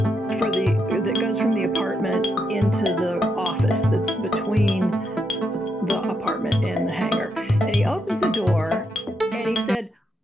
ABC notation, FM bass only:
X:1
M:4/4
L:1/16
Q:"Swing 16ths" 1/4=123
K:Am
V:1 name="FM bass" clef=bass
A,,,3 A,,,3 E,,,4 E,,3 A,,, z2 | A,,,3 A,,,3 E,,,3 z A,,, z2 A,,,3 | A,,,3 A,,,3 E,,,3 z A,,, z2 A,,,3 | A,,,3 A,,,3 E,,,3 z A,,, z2 A,,,3 |
A,,,3 A,,,3 E,,,3 z E,, z2 A,,,3 |]